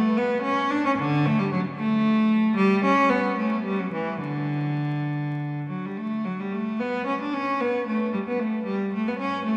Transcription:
0.00 0.16 A3 medium
0.17 0.43 B3 medium
0.42 0.70 C#4 medium
0.70 0.85 D4 medium
0.86 0.91 C#4 medium
0.98 1.26 D3 medium
1.26 1.40 A3 medium
1.39 1.53 G3 medium
1.52 1.60 F#3 medium
1.78 2.55 A3 loud
2.56 2.83 G3 loud
2.85 3.11 C#4 medium
3.10 3.38 B3 medium
3.38 3.65 A3 medium
3.65 3.79 G3 medium
3.79 3.94 F#3 medium
3.93 4.22 E3 medium
4.22 5.66 D3 medium
5.69 5.83 F#3 medium
5.86 5.99 G3 medium
5.97 6.25 A3 medium
6.25 6.39 F#3 medium
6.40 6.53 G3 medium
6.52 6.79 A3 medium
6.79 7.06 B3 medium
7.06 7.19 C#4 medium
7.21 7.33 D4 medium
7.33 7.60 C#4 medium
7.60 7.87 B3 medium
7.87 8.13 A3 medium
8.13 8.18 G3 medium
8.28 8.40 B3 medium
8.39 8.66 A3 medium
8.66 8.92 G3 medium
8.93 9.06 A3 medium
9.08 9.20 B3 medium
9.19 9.44 C#4 medium
9.45 9.57 A3 medium

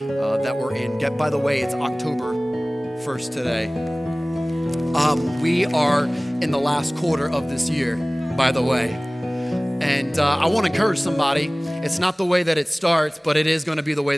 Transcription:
0.00 0.66 C#3 medium
0.00 0.38 G#4 medium
0.09 0.66 C#4 medium
0.39 0.66 G#4 medium
0.69 1.57 A2 medium
0.69 1.31 B4 medium
1.02 1.92 B3 medium
1.32 1.58 C#5 medium
1.61 3.44 B2 medium
1.61 2.22 F#4 medium
1.92 2.83 B3 medium
2.22 3.40 A4 medium
2.53 3.14 D#4 medium
2.84 3.40 B3 medium
3.15 3.41 D#4 medium
3.44 5.27 E2 medium
3.44 4.34 E4 medium
3.76 5.58 B3 medium
4.05 5.27 E3 medium
4.36 5.23 E4 medium
4.66 5.25 B2 medium
4.97 5.23 A4 medium
5.26 6.16 B2 medium
5.26 7.05 D#4 medium
5.59 7.39 B3 medium
5.88 7.05 F#3 medium
6.18 6.47 B2 medium
6.48 6.78 C#3 medium
6.79 7.09 D#3 medium
7.08 8.91 E2 medium
7.08 7.99 E4 medium
7.39 8.87 B3 medium
7.69 8.91 E3 medium
8.00 8.87 E4 medium
8.30 8.89 B2 medium
8.61 8.88 A4 medium
8.90 10.12 B2 medium
8.90 9.82 D#4 medium
9.23 10.70 B3 medium
9.51 10.69 F#3 medium
9.84 10.70 D#4 medium
10.12 10.69 F#2 medium
10.44 10.74 F#4 medium
10.73 11.34 C#3 medium
10.73 11.66 E4 medium
11.05 12.02 C#4 medium
11.35 12.02 E3 medium
11.66 12.02 E4 medium
11.96 12.02 G#2 medium

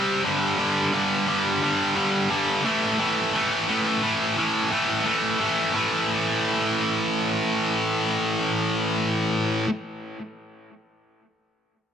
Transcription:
0.00 0.22 C3 medium
0.00 0.22 G3 medium
0.00 0.23 C4 medium
0.24 0.57 G2 medium
0.24 0.57 D3 medium
0.24 0.58 G3 medium
0.58 0.92 G2 medium
0.58 0.93 D3 medium
0.58 0.93 G3 medium
0.93 1.26 G2 loud
0.93 1.27 D3 medium
0.93 1.27 G3 loud
1.27 1.61 G2 medium
1.27 1.62 D3 medium
1.27 1.62 G3 medium
1.62 1.95 G2 medium
1.62 1.95 D3 medium
1.62 1.96 G3 loud
1.96 2.29 G2 medium
1.96 2.29 D3 medium
1.96 2.30 G3 medium
2.30 2.62 G2 medium
2.30 2.63 D3 medium
2.30 2.63 G3 medium
2.65 2.98 A2 medium
2.65 2.98 E3 medium
2.65 2.99 A3 medium
2.99 3.32 A2 medium
2.99 3.33 E3 medium
2.99 3.34 A3 medium
3.34 3.67 A2 medium
3.34 3.68 E3 medium
3.34 3.68 A3 medium
3.68 4.02 A2 medium
3.68 4.02 E3 medium
3.68 4.03 A3 loud
4.03 4.36 A2 medium
4.03 4.37 E3 medium
4.03 4.37 A3 medium
4.37 4.70 A2 medium
4.37 4.71 E3 medium
4.37 4.72 A3 medium
4.71 5.04 A2 medium
4.71 5.05 E3 medium
4.71 5.05 A3 medium
5.05 5.38 A2 medium
5.05 5.39 E3 medium
5.05 5.39 A3 medium
5.39 5.72 A2 medium
5.39 5.72 E3 medium
5.39 5.72 A3 medium
5.73 9.66 A2 medium
5.73 9.68 E3 medium
5.73 9.69 A3 medium

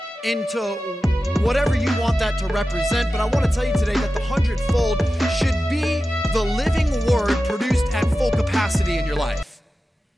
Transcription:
0.00 0.16 E5 medium
0.21 0.60 D5 medium
0.62 1.01 C#5 medium
1.04 1.26 F#1 loud
1.04 1.21 B4 medium
1.04 kick loud
1.04 closed hi-hat medium
1.25 1.35 F#2 loud
1.25 1.42 C#5 medium
1.25 closed hi-hat medium
1.36 1.45 C#2 loud
1.36 kick medium
1.36 closed hi-hat medium
1.46 1.66 F#1 loud
1.46 1.85 D5 loud
1.66 2.00 F#2 loud
1.66 kick loud
1.66 cross-stick medium
1.66 closed hi-hat medium
1.73 closed hi-hat medium
1.80 closed hi-hat soft
1.87 2.04 E5 medium
1.87 snare loud
1.87 clap medium
1.87 closed hi-hat medium
1.98 2.08 C#2 loud
2.08 2.88 F#1 loud
2.08 2.47 E5 medium
2.08 kick medium
2.19 closed hi-hat medium
2.50 2.67 D5 medium
2.50 cross-stick loud
2.71 3.10 E5 loud
2.71 closed hi-hat medium
2.91 3.31 A1 loud
2.91 closed hi-hat medium
3.02 closed hi-hat medium
3.12 3.29 F#5 medium
3.33 3.44 F#2 loud
3.33 3.50 E5 medium
3.33 kick loud
3.33 cross-stick medium
3.33 closed hi-hat medium
3.44 3.73 F#1 loud
3.44 kick medium
3.54 3.93 D5 medium
3.54 closed hi-hat medium
3.75 4.35 F#1 loud
3.75 kick medium
3.86 closed hi-hat medium
3.95 4.35 C#5 medium
3.95 snare loud
3.95 clap loud
4.16 cross-stick loud
4.16 closed hi-hat medium
4.37 4.68 E1 loud
4.37 4.54 B4 medium
4.37 kick loud
4.37 closed hi-hat medium
4.58 4.75 C#5 medium
4.58 closed hi-hat medium
4.69 4.78 E1 loud
4.69 kick medium
4.69 closed hi-hat medium
4.79 4.99 E1 loud
4.79 5.18 D5 medium
5.00 5.33 E2 loud
5.00 kick loud
5.00 cross-stick medium
5.00 closed hi-hat medium
5.07 closed hi-hat medium
5.14 closed hi-hat soft
5.20 5.37 E5 medium
5.20 snare loud
5.20 clap loud
5.20 closed hi-hat medium
5.32 5.41 F#1 loud
5.41 6.21 E2 loud
5.41 5.81 E5 medium
5.41 kick medium
5.52 closed hi-hat medium
5.83 6.00 D5 medium
5.83 cross-stick loud
6.04 6.43 E5 loud
6.04 closed hi-hat medium
6.25 6.65 E1 loud
6.25 closed hi-hat medium
6.36 closed hi-hat medium
6.45 6.62 F#5 medium
6.66 6.77 E1 loud
6.66 6.83 E5 medium
6.66 kick loud
6.66 cross-stick medium
6.66 closed hi-hat medium
6.73 closed hi-hat medium
6.77 7.00 E1 loud
6.77 kick medium
6.77 closed hi-hat medium
6.87 7.26 D5 medium
6.87 closed hi-hat medium
6.94 closed hi-hat medium
6.98 7.08 B1 loud
6.98 closed hi-hat medium
7.08 7.48 B1 loud
7.08 kick medium
7.19 closed hi-hat medium
7.26 7.68 C#5 medium
7.26 snare loud
7.26 clap loud
7.26 closed hi-hat medium
7.33 closed hi-hat medium
7.50 cross-stick loud
7.50 open hi-hat medium
7.61 snare medium
7.70 7.93 F#1 loud
7.70 7.87 B4 medium
7.70 kick loud
7.70 closed hi-hat medium
7.91 8.02 F#2 loud
7.91 8.08 C#5 medium
7.91 closed hi-hat medium
8.02 8.12 C#2 loud
8.02 kick medium
8.02 closed hi-hat medium
8.12 8.32 F#1 loud
8.12 8.51 D5 loud
8.33 8.66 F#2 loud
8.33 kick loud
8.33 cross-stick medium
8.33 closed hi-hat medium
8.40 closed hi-hat medium
8.47 closed hi-hat soft
8.54 8.71 E5 medium
8.54 snare loud
8.54 clap loud
8.54 closed hi-hat medium
8.65 8.74 C#2 loud
8.75 9.43 F#1 loud
8.75 9.14 E5 medium
8.75 kick medium
8.86 closed hi-hat medium
9.16 9.33 D5 medium
9.16 cross-stick loud
9.37 9.43 E5 loud
9.37 closed hi-hat medium

